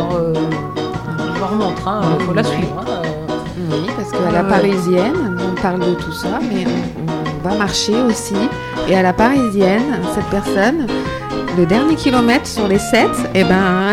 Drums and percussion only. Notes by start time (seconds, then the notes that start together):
0.10 kick, closed hi-hat, cabasa
0.35 closed hi-hat, cabasa
0.51 cross-stick, closed hi-hat, cabasa
0.76 cross-stick, closed hi-hat, cabasa
0.94 kick, closed hi-hat, cabasa
1.18 closed hi-hat, cabasa
1.35 cross-stick, closed hi-hat, cabasa
1.60 closed hi-hat, cabasa
1.69 cross-stick
1.78 kick, closed hi-hat, cabasa
2.02 closed hi-hat, cabasa
2.19 cross-stick, closed hi-hat, cabasa
2.45 closed hi-hat, cabasa
2.62 kick, closed hi-hat, cabasa
2.86 closed hi-hat, cabasa
3.03 cross-stick, closed hi-hat, cabasa
3.28 closed hi-hat, cabasa
3.46 kick, closed hi-hat, cabasa
3.70 closed hi-hat, cabasa
3.87 cross-stick, closed hi-hat, cabasa
4.13 cross-stick, closed hi-hat, cabasa
4.30 kick, closed hi-hat, cabasa
4.55 closed hi-hat, cabasa
4.72 cross-stick, closed hi-hat, cabasa
4.97 closed hi-hat, cabasa
5.14 kick, closed hi-hat, cabasa
5.39 closed hi-hat, cabasa
5.56 cross-stick, closed hi-hat, cabasa
5.82 closed hi-hat, cabasa
5.99 kick, closed hi-hat, cabasa
6.23 closed hi-hat, cabasa
6.40 snare, cabasa
6.54 snare
6.66 snare, cabasa
6.75 snare
6.83 kick, closed hi-hat, cabasa
7.08 closed hi-hat, cabasa
7.25 cross-stick, closed hi-hat, cabasa
7.50 closed hi-hat, cabasa
7.67 kick, closed hi-hat, cabasa
7.92 closed hi-hat, cabasa
8.09 cross-stick, closed hi-hat, cabasa
8.34 closed hi-hat, cabasa
8.43 cross-stick
8.51 kick, closed hi-hat, cabasa
8.76 closed hi-hat, cabasa
8.93 cross-stick, closed hi-hat, cabasa
9.19 closed hi-hat, cabasa
9.36 kick, closed hi-hat, cabasa
9.60 closed hi-hat, cabasa
9.77 cross-stick, closed hi-hat, cabasa
10.02 closed hi-hat, cabasa
10.20 kick, closed hi-hat, cabasa
10.45 closed hi-hat, cabasa
10.62 cross-stick, closed hi-hat, cabasa
10.87 closed hi-hat, cabasa
11.04 kick, closed hi-hat, cabasa
11.30 closed hi-hat, cabasa
11.46 cross-stick, closed hi-hat, cabasa
11.72 closed hi-hat, cabasa
11.90 kick, closed hi-hat, cabasa
12.15 closed hi-hat, cabasa
12.31 cross-stick, closed hi-hat, cabasa
12.57 cross-stick, closed hi-hat, cabasa
12.74 kick, closed hi-hat, cabasa
12.99 closed hi-hat, cabasa
13.16 snare, cabasa
13.31 mid tom
13.41 cabasa
13.45 floor tom
13.59 kick, closed hi-hat, cabasa